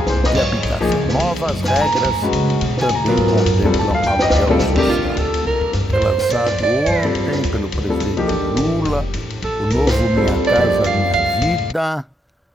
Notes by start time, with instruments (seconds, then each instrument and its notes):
0.07 upright bass C2, grand piano C5, snare, hi-hat pedal
0.24 grand piano D#5, snare
0.35 upright bass B1, grand piano C#5, kick, crash
0.63 upright bass A#1, hi-hat pedal, ride
0.80 grand piano F3 A#3 D#4 G#4
0.91 upright bass C#2, ride
1.08 snare
1.19 upright bass F2, hi-hat pedal, ride
1.36 muted upright bass stroke, ride
1.48 upright bass F#2, ride
1.64 grand piano G#5, snare
1.76 upright bass G#2, hi-hat pedal, ride
1.81 grand piano A#5
1.86 snare
1.92 muted upright bass stroke, snare, ride
2.04 upright bass A#2, ride
2.22 grand piano G#3 C#4 F#4 B4
2.33 upright bass C#3, hi-hat pedal, ride
2.50 ride
2.61 upright bass B2, ride
2.78 grand piano G#5, snare
2.89 upright bass A#2, hi-hat pedal, ride
2.95 grand piano A#5
3.06 grand piano F#3 B3 F4 A#4, ride
3.17 upright bass G#2, ride
3.27 snare
3.36 snare
3.45 upright bass F#2, hi-hat pedal, ride
3.62 grand piano G3 C4 F4 A4, kick
3.74 upright bass F2, ride
3.79 grand piano A5
3.91 grand piano F5, kick
4.02 upright bass D#2, hi-hat pedal
4.06 grand piano G5
4.19 grand piano D#5, snare
4.30 upright bass D2, snare
4.35 grand piano D5
4.47 grand piano G3 C4 F4 A4, floor tom
4.59 upright bass C2, snare, hi-hat pedal
4.76 grand piano C3 A3 D4 G4 A#4, kick, crash
4.87 upright bass A#1, soprano saxophone F4
5.05 kick
5.17 upright bass D2, soprano saxophone A4, hi-hat pedal, ride
5.34 ride
5.45 upright bass C2, soprano saxophone A#4
5.61 muted upright bass stroke, kick
5.73 upright bass G2, snare, hi-hat pedal, ride
5.90 soprano saxophone C5, kick, ride
6.02 upright bass F2, ride
6.18 soprano saxophone C5, muted upright bass stroke, snare
6.29 upright bass A#2, soprano saxophone D5, hi-hat pedal, ride
6.46 snare, ride
6.58 upright bass A2, ride
6.63 soprano saxophone D5
6.86 upright bass G2, hi-hat pedal, ride
7.03 grand piano G3 C4 F4 A4, ride
7.15 upright bass F2, ride
7.32 snare
7.44 upright bass D#2, hi-hat pedal, ride
7.72 upright bass D2, ride
7.89 grand piano G3 C4 F4 A4
8.00 upright bass C2, hi-hat pedal, ride
8.17 grand piano F3 A#3 D#4 G4, ride
8.28 upright bass A#1, grand piano D4 G4 A4 A#4, ride
8.57 upright bass A1, hi-hat pedal, ride
8.85 upright bass F1, ride
9.14 upright bass A1, hi-hat pedal, ride
9.30 ride
9.42 upright bass A#1, soprano saxophone A4, ride
9.70 upright bass C2, soprano saxophone A#4, hi-hat pedal, ride
9.87 soprano saxophone C5, snare, ride
9.98 upright bass D2
10.17 grand piano G3 C4 F4 A4
10.27 upright bass D#2, hi-hat pedal, ride
10.44 soprano saxophone D5, ride
10.55 upright bass F2, grand piano F3 A#3 D#4 G4, ride
10.72 muted upright bass stroke
10.84 upright bass F#2, soprano saxophone F5, hi-hat pedal, ride
11.13 upright bass G2, soprano saxophone F5, ride
11.41 upright bass A2, hi-hat pedal, ride
11.58 ride
11.70 upright bass F2, ride